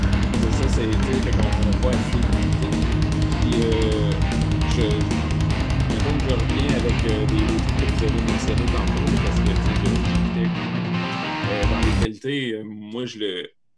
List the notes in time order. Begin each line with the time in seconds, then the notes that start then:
Already playing: C3 G3 D4 D#4
0.03 C1 C2 G2, kick
0.12 D#1 D#2 A#2, kick
0.23 C1 C2 G2, kick
0.33 C1 C2 G2, snare, crash
0.43 C1 C2 G2, kick
0.52 G1 G2 D3, kick
0.62 C1 C2 G2, kick
0.73 C1 C2 G2, kick, crash
0.92 C1 C2 G2, kick
1.02 F1 F2 C3, kick
1.13 C1 C2 G2, snare, crash
1.23 C1 C2 G2, kick
1.33 C1 C2 G2, kick
1.43 G#1 G#2 D#3, kick
1.52 C1 C2 G2, kick, crash
1.62 C1 C2 G2, kick
1.73 C1 C2 G2, kick
1.83 C1 C2 G2, kick
1.92 G1 G2 D3, snare, crash
2.03 muted fingered electric bass stroke, muted distorted electric guitar stroke
2.13 C1 C2 G2, kick
2.22 C1 C2 G2, kick
2.31 G#1 G#2 D#3 G#3 G#4, kick, crash
2.43 G#1 G#2 D#3, kick
2.53 G#1 G#2 D#3, kick
2.62 G#1 G#2 D#3, kick
2.72 G#1 G#2 D#3, snare, crash
2.82 A#1 A#2 F3, kick
2.92 G#1 G#2 D#3, kick
3.02 G#1 G#2 D#3, kick
3.11 G#1 G#2 D#3, kick, crash
3.22 G#1 G#2 D#3, kick
3.32 A#1 A#2 F3, kick
3.42 G#1 G#2 D#3, kick
3.52 G#1 G#2 D#3, snare, crash
3.62 G#1 G#2 D#3, kick
3.72 D#2 D#3 A#3, kick
3.82 G#1 G#2 D#3, kick
3.92 G#1 G#2 D#3, kick, crash
4.12 G#1 G#2 D#3, kick
4.22 C2 C3 G3, kick
4.32 G#1 G#2 D#3, snare, crash
4.42 G#1 G#2 D#3, kick
4.51 G#1 G#2 D#3, kick
4.61 D#2 D#3 A#3, kick
4.71 G#1 G#2 D#3, kick, crash
4.81 G#1 G#2 D#3, kick
4.91 G#1 G#2 D#3, kick
5.01 G#1 G#2 D#3, kick
5.11 D#2 D#3 A#3, snare, crash
5.22 muted fingered electric bass stroke, muted distorted electric guitar stroke
5.31 G#1 G#2 D#3, kick
5.40 G#1 G#2 D#3, kick
5.50 F1 F2 C3 F3 C4 G4 F5, kick, crash
5.60 F1 F2 C3, kick
5.70 F1 F2 C3, kick
5.80 F1 F2 C3, kick
5.90 F1 F2 C3, snare, crash
5.99 G1 G2 D3, kick
6.09 F1 F2 C3, kick
6.19 F1 F2 C3, kick
6.28 F1 F2 C3, kick, crash
6.38 F1 F2 C3, kick
6.48 G#1 G#2 D#3, kick
6.58 F1 F2 C3, kick
6.69 F1 F2 C3, snare, crash
6.79 F1 F2 C3, kick
6.88 C2 C3 G3, kick
6.98 F1 F2 C3, kick
7.09 F1 F2 C3, kick, crash
7.28 F1 F2 C3, kick
7.37 A#1 A#2 F3, kick
7.47 F1 F2 C3, snare, crash
7.57 F1 F2 C3, kick
7.66 F1 F2 C3, kick
7.76 C#2 C#3 G#3, kick
7.87 F1 F2 C3, kick, crash
7.96 F1 F2 C3, kick
8.07 F1 F2 C3, kick
8.17 F1 F2 C3, kick
8.27 C2 C3 G3, snare, crash
8.37 muted distorted electric guitar stroke, muted fingered electric bass stroke
8.47 F1 F2 C3, kick
8.57 F1 F2 C3, kick
8.67 A#1 A#2 F3 A#3 F4 A#4, kick, crash
8.77 A#1 A#2 F3, kick
8.87 A#1 A#2 F3, kick
8.96 A#1 A#2 F3, kick
9.06 A#1 A#2 F3, snare, crash
9.16 C2 C3 G3, kick
9.26 A#1 A#2 F3, kick
9.36 A#1 A#2 F3, kick
9.45 A#1 A#2 F3, kick, crash
9.56 A#1 A#2 F3, kick
9.64 C2 C3 G3, kick
9.75 A#1 A#2 F3, kick
9.85 A#1 A#2 F3, snare, crash
9.95 A#1 A#2 F3, kick
10.04 F2 F3 C4, kick
10.13 A#1 A#2 F3, kick
10.24 A#2 F3
10.45 A#2 F3
10.55 D#3 A#3
10.65 A#2 F3
10.75 A#2 F3
10.85 A#2 F3
10.94 F3 C4
11.03 C3 G3 C4
11.23 D#3 A#3 D#4
11.42 F3 C4 F4, high tom
11.63 A#2 F3 A#3, kick
11.81 C1 C2 G2 C3 G3 D4 D#4, kick, crash
11.92 C1 C2 G2, kick
12.02 C2